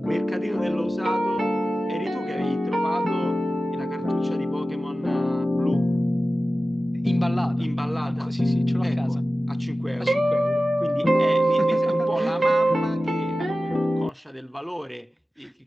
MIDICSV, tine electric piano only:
0, 0, Header, 1, 2, 480
1, 0, Start_track
1, 0, Tempo, 666667
1, 274, Time_signature, 4, 2, 24, 8
1, 10145, End_track
2, 0, Start_track
2, 0, Title_t, "Tine electric piano"
2, 0, Program_c, 0, 4
2, 0, Control_c, 0, 64, 127
2, 25, Note_on_c, 0, 55, 83
2, 33, Note_on_c, 0, 58, 74
2, 41, Note_on_c, 0, 62, 77
2, 44, Control_c, 0, 64, 0
2, 49, Note_on_c, 0, 65, 76
2, 59, Note_on_c, 0, 69, 93
2, 159, Control_c, 0, 64, 127
2, 365, Note_off_c, 0, 55, 0
2, 369, Note_off_c, 0, 58, 0
2, 373, Note_off_c, 0, 62, 0
2, 377, Note_off_c, 0, 65, 0
2, 382, Note_off_c, 0, 69, 0
2, 390, Note_on_c, 0, 55, 76
2, 401, Note_on_c, 0, 58, 68
2, 408, Note_on_c, 0, 62, 71
2, 418, Note_on_c, 0, 65, 71
2, 425, Note_on_c, 0, 72, 85
2, 941, Note_off_c, 0, 55, 0
2, 946, Note_off_c, 0, 58, 0
2, 950, Note_off_c, 0, 62, 0
2, 954, Note_off_c, 0, 65, 0
2, 958, Note_off_c, 0, 72, 0
2, 993, Note_on_c, 0, 55, 70
2, 998, Note_on_c, 0, 58, 61
2, 1007, Note_on_c, 0, 62, 61
2, 1017, Note_on_c, 0, 77, 63
2, 1024, Note_on_c, 0, 69, 74
2, 1706, Note_off_c, 0, 58, 0
2, 1708, Note_on_c, 0, 54, 75
2, 1713, Note_off_c, 0, 55, 0
2, 1715, Note_on_c, 0, 58, 68
2, 1720, Note_off_c, 0, 62, 0
2, 1722, Control_c, 0, 64, 0
2, 1725, Note_off_c, 0, 77, 0
2, 1725, Note_on_c, 0, 61, 69
2, 1729, Note_off_c, 0, 69, 0
2, 1734, Note_on_c, 0, 63, 68
2, 1741, Note_on_c, 0, 68, 83
2, 1845, Control_c, 0, 64, 127
2, 2153, Note_off_c, 0, 54, 0
2, 2156, Note_off_c, 0, 58, 0
2, 2161, Note_off_c, 0, 61, 0
2, 2166, Note_off_c, 0, 63, 0
2, 2169, Note_off_c, 0, 68, 0
2, 2190, Note_on_c, 0, 53, 71
2, 2194, Note_on_c, 0, 57, 64
2, 2203, Note_on_c, 0, 60, 66
2, 2204, Control_c, 0, 64, 0
2, 2214, Note_on_c, 0, 62, 64
2, 2222, Note_on_c, 0, 67, 79
2, 2309, Note_off_c, 0, 53, 0
2, 2311, Note_off_c, 0, 57, 0
2, 2316, Note_off_c, 0, 60, 0
2, 2319, Note_on_c, 0, 53, 69
2, 2321, Note_off_c, 0, 62, 0
2, 2322, Control_c, 0, 64, 127
2, 2323, Note_on_c, 0, 57, 64
2, 2325, Note_off_c, 0, 67, 0
2, 2335, Note_on_c, 0, 60, 61
2, 2342, Note_on_c, 0, 62, 64
2, 2351, Note_on_c, 0, 69, 74
2, 2865, Note_off_c, 0, 53, 0
2, 2867, Note_off_c, 0, 57, 0
2, 2873, Note_off_c, 0, 60, 0
2, 2877, Note_off_c, 0, 62, 0
2, 2881, Note_off_c, 0, 69, 0
2, 2906, Note_on_c, 0, 53, 82
2, 2915, Note_on_c, 0, 57, 76
2, 2925, Note_on_c, 0, 60, 78
2, 2934, Note_on_c, 0, 62, 71
2, 2940, Note_on_c, 0, 67, 89
2, 3617, Note_off_c, 0, 53, 0
2, 3626, Note_on_c, 0, 53, 89
2, 3635, Note_off_c, 0, 57, 0
2, 3635, Note_off_c, 0, 60, 0
2, 3635, Note_on_c, 0, 58, 81
2, 3641, Note_off_c, 0, 62, 0
2, 3643, Control_c, 0, 64, 0
2, 3643, Note_on_c, 0, 60, 84
2, 3647, Note_off_c, 0, 67, 0
2, 3650, Note_on_c, 0, 62, 84
2, 3660, Note_on_c, 0, 66, 81
2, 3697, Note_off_c, 0, 66, 0
2, 3706, Note_on_c, 0, 67, 95
2, 3759, Control_c, 0, 64, 127
2, 4072, Note_off_c, 0, 53, 0
2, 4077, Note_off_c, 0, 58, 0
2, 4081, Note_off_c, 0, 60, 0
2, 4084, Note_off_c, 0, 62, 0
2, 4112, Note_off_c, 0, 67, 0
2, 4119, Note_on_c, 0, 48, 51
2, 4122, Note_on_c, 0, 53, 48
2, 4124, Control_c, 0, 64, 0
2, 4126, Note_on_c, 0, 58, 60
2, 4246, Control_c, 0, 64, 127
2, 4808, Note_off_c, 0, 48, 0
2, 4809, Note_off_c, 0, 53, 0
2, 4811, Note_off_c, 0, 58, 0
2, 5080, Note_on_c, 0, 48, 47
2, 5083, Note_on_c, 0, 53, 41
2, 5086, Note_on_c, 0, 58, 53
2, 5293, Note_off_c, 0, 48, 0
2, 5295, Note_off_c, 0, 53, 0
2, 5296, Note_off_c, 0, 58, 0
2, 6039, Note_on_c, 0, 48, 56
2, 6043, Note_on_c, 0, 53, 51
2, 6048, Note_on_c, 0, 58, 62
2, 7928, Note_off_c, 0, 48, 0
2, 7930, Note_off_c, 0, 53, 0
2, 7932, Note_off_c, 0, 58, 0
2, 7949, Note_on_c, 0, 52, 75
2, 7958, Note_on_c, 0, 57, 69
2, 7964, Control_c, 0, 64, 0
2, 7966, Note_on_c, 0, 60, 66
2, 7975, Note_on_c, 0, 62, 72
2, 7982, Note_on_c, 0, 66, 67
2, 8018, Note_off_c, 0, 66, 0
2, 8031, Note_on_c, 0, 67, 81
2, 8095, Control_c, 0, 64, 127
2, 8836, Note_off_c, 0, 52, 0
2, 8840, Note_off_c, 0, 57, 0
2, 8844, Note_off_c, 0, 60, 0
2, 8849, Note_off_c, 0, 62, 0
2, 8876, Note_off_c, 0, 67, 0
2, 9148, Note_on_c, 0, 52, 76
2, 9157, Note_on_c, 0, 57, 69
2, 9166, Note_on_c, 0, 60, 68
2, 9173, Note_on_c, 0, 62, 66
2, 9183, Note_on_c, 0, 64, 81
2, 9814, Note_off_c, 0, 52, 0
2, 9819, Note_off_c, 0, 57, 0
2, 9823, Note_off_c, 0, 60, 0
2, 9827, Note_off_c, 0, 62, 0
2, 9832, Note_off_c, 0, 64, 0
2, 9870, Note_on_c, 0, 52, 79
2, 9879, Note_on_c, 0, 58, 71
2, 9883, Control_c, 0, 64, 0
2, 9888, Note_on_c, 0, 60, 70
2, 9895, Note_on_c, 0, 62, 69
2, 9903, Note_on_c, 0, 67, 85
2, 9997, Control_c, 0, 64, 127
2, 10145, Note_off_c, 0, 52, 0
2, 10145, Note_off_c, 0, 58, 0
2, 10145, Note_off_c, 0, 60, 0
2, 10145, Note_off_c, 0, 62, 0
2, 10145, Note_off_c, 0, 67, 0
2, 10145, End_track
0, 0, End_of_file